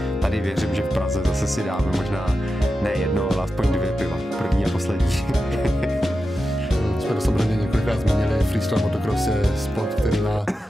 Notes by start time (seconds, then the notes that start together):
Already playing: C2 G#3 C4 D#4 F4 G#4 A#4 C5
0.22 F2 G#3 C4 F4 C5, kick, closed hi-hat
0.44 closed hi-hat
0.56 D#2 C#3 G#3 C4 F4, snare, closed hi-hat
0.90 C2 G#3 F4 C#5, closed hi-hat
1.13 closed hi-hat
1.24 C#2 C#3 G#3 C4 D#4 F4 G#4 C5 D#5, kick, closed hi-hat
1.57 G#3 C4 D#4 F4 G#4 C5, closed hi-hat
1.79 C#2, kick, closed hi-hat
1.92 G#1 C#3 G#3 C4 F4, snare, closed hi-hat
2.15 closed hi-hat
2.27 A#1 G#3 C4 F4, kick, closed hi-hat
2.48 closed hi-hat
2.60 C2 G#3 C4 D#4 F4 G#4 C#5 D#5, kick, closed hi-hat
2.83 C5
2.95 C#2 G#3 C4 F4 A#4, closed hi-hat
3.17 closed hi-hat
3.29 G#1 C#3 G#3 C4, snare, closed hi-hat
3.51 C5, closed hi-hat
3.63 A#1 G#3 A#3 C#4 F4 G#4 A#4 C#5, kick, closed hi-hat
3.71 C#5
3.85 closed hi-hat
3.98 A#2 F3 G#3 C#4 F4, closed hi-hat
4.18 snare, closed hi-hat
4.31 G#3 C#4 F4 G#4 A#4, closed hi-hat
4.52 A#1, kick, closed hi-hat
4.65 F2 F3 G#3 C#4 F4, snare, closed hi-hat
5.00 A#1 G#3 C#4 F4, kick, closed hi-hat
5.20 closed hi-hat
5.33 C2 A#2 F3 G#3 C#4 F4 G#4 D#5, kick, closed hi-hat
5.56 C#5
5.67 C#2 G#3 C#4 F4 D#5, kick, closed hi-hat
5.89 closed hi-hat
6.01 F2 F3 G#3 C#4 F4, snare, closed hi-hat
6.23 C#5, closed hi-hat
6.36 C#2 G#3 C#4 F4 D#5, open hi-hat
6.58 closed hi-hat
6.69 D#2 D#3 A#3 C#4 D#4 F4 F#4 A#4, kick, closed hi-hat
7.04 A#3 C#4 F4 F#4 G#4, closed hi-hat
7.25 D#2, kick, closed hi-hat
7.38 A#1 D#3 A#3 C#4 F#4, snare, closed hi-hat
7.73 C2 A#3 C#4 F#4, kick, closed hi-hat
7.93 closed hi-hat
8.06 C#2 D#3 A#3 C#4 F4 F#4 A#4 D#5, kick, closed hi-hat
8.27 C#5, closed hi-hat
8.40 F#2 A#3 C#4 F#4 D#5, kick, closed hi-hat
8.63 closed hi-hat
8.75 F2 D#3 A#3 C#4 F#4, snare, closed hi-hat
8.97 F5
9.10 C2 A#3 C#4 F#4 F#5, open hi-hat
9.31 closed hi-hat
9.43 C#2 C#3 G#3 C4 D#4 F4 G#4 C5, kick, closed hi-hat
9.65 snare, closed hi-hat
9.77 G#3 C4 D#4 F4 G#4 C5, closed hi-hat
9.81 C#5
9.98 C#2 A#4, kick, closed hi-hat
10.11 G#1 C#3 G#3 C4 F4 G#4, snare, closed hi-hat
10.35 C5